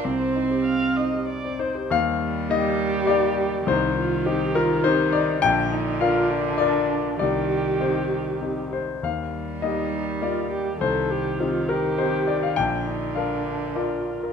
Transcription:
<<
  \new Staff \with { instrumentName = "Grand piano" } { \time 3/4 \key c \minor \tempo 4 = 101 << { r2 r8 c''8 | f''4 ees''4 d''4 | c''4. bes'8 c''8 d''8 | g''4 f''4 d''4 |
d''4 c''4 r8 c''8 | f''4 ees''4 d''4 | c''4. bes'8 c''8 d''16 f''16 | g''4 f''4 d''8. bes'16 | } \\ { c,16 c'16 ees'16 g'8 c'16 ees'16 g'8 c'16 ees'16 g'16 | ees,4 <bes ees' g'>4 <bes ees' g'>4 | c,4 <c' ees' g'>4 <c' ees' g'>4 | bes,,4 <d' f' bes'>4 <d' f' bes'>4 |
c,4 <c' ees' g'>4 <c' ees' g'>4 | ees,4 <bes ees' g'>4 <bes ees' g'>4 | c,4 <c' ees' g'>4 <c' ees' g'>4 | bes,,4 <d' f' bes'>4 <d' f' bes'>4 | } >> }
  \new Staff \with { instrumentName = "Viola" } { \time 3/4 \key c \minor c''4 f''8 ees''8 d''8 c''8 | r4 g'2 | ees'8 f'8 g'8 f'8 ees'4 | d'8 ees'8 f'8 d'4. |
g'2~ g'8 r8 | r4 ees'4 f'8 g'8 | a'8 g'8 f'8 g'4. | d'8 ees'8 d'4 f'4 | }
  \new Staff \with { instrumentName = "Cello" } { \clef bass \time 3/4 \key c \minor c'2~ c'8 r8 | g2. | ees2. | d2. |
ees2~ ees8 r8 | g2. | ees2. | d2. | }
>>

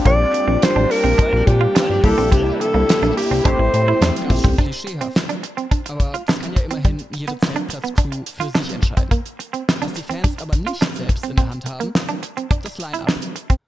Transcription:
<<
  \new Staff \with { instrumentName = "Alto saxophone" } { \time 4/4 \key bes \lydian \tempo 4 = 106 d''4 c''8 bes'4 g'4 a'8 | g'8 a'4 g'8 c''4. r8 | r1 | r1 |
r1 | r1 | }
  \new Staff \with { instrumentName = "Analog polysynth" } { \time 4/4 \key bes \lydian <c' d' f' g'>2.~ <c' d' f' g'>8 <bes d' e' g'>8~ | <bes d' e' g'>2 <a c' e' g'>2 | r1 | r1 |
r1 | r1 | }
  \new Staff \with { instrumentName = "Clean electric guitar" } { \time 4/4 \key bes \lydian bes16 r8 c'16 r16 d'16 r16 c'16 d'16 r8 f'16 d'16 r8 c'16 | c'16 r8 bes16 r16 d'16 r16 c'16 d'16 r8 e'16 d'16 r8 c'16 | d'16 r8 c'16 r16 d'16 r16 c'16 d'16 r8 f'16 d'16 r8 c'16 | g16 r8 b16 r16 d'16 r16 b16 d'16 r8 f'16 d'16 r8 c'16 |
bes16 r8 c'16 r16 d'16 r16 c'16 d'16 r8 f'16 d'16 r8 c'16 | c'16 r8 bes16 r16 d'16 r16 c'16 d'16 r8 e'16 d'16 r8 c'16 | }
  \new Staff \with { instrumentName = "String section" } { \time 4/4 \key bes \lydian << { <bes d'>1~ | <bes d'>2 a2 | r1 | r1 |
r1 | r1 | } \\ { g2.~ g8 <c e'>8~ | <c e'>2 c'2 | r1 | r1 |
r1 | r1 | } >> }
  \new Staff \with { instrumentName = "Analog synth bass" } { \clef bass \time 4/4 \key bes \lydian bes,,8 r16 bes,,16 r16 a,,16 r16 bes,,16 r16 bes,,16 bes,8 r16 g,16 c,16 bes,,16 | c,8 r16 c,16 r16 bes,,16 r16 c,16 a,,16 a,,16 a,8 e,16 r16 bes,,16 c,16 | r1 | r1 |
r1 | r1 | }
  \new DrumStaff \with { instrumentName = "Drums" } \drummode { \time 4/4 <hh bd>8 hh8 <hh sn>8 hho8 <hh bd>8 <hh bd>8 <hh sn>8 <hho bd>8 | <hh bd>8 hh8 <hh sn>8 hho8 <hh bd>8 hh8 <hh sn>16 hh16 <hho bd>16 bd16 | <hh bd>16 hh16 hh16 hh16 sn16 hh16 hh16 hh16 <hh bd>16 hh16 <hh bd>16 hh16 sn16 hh16 <hh bd>16 hh16 | <hh bd>16 hh16 hh16 hh16 sn16 hh16 hh16 hh16 <hh bd>16 hh16 hh16 hh16 sn16 hh16 <hh bd>16 <hh bd>16 |
<hh bd>16 hh16 hh16 hh16 sn16 hh16 hh16 hh16 <hh bd>16 hh16 <hh bd>16 hh16 sn16 hh16 <hh bd>16 hh16 | <hh bd>16 hh16 hh16 hh16 sn16 hh16 hh16 hh16 <hh bd>16 hh16 hh16 hh16 sn16 hh16 hh16 <hh bd>16 | }
>>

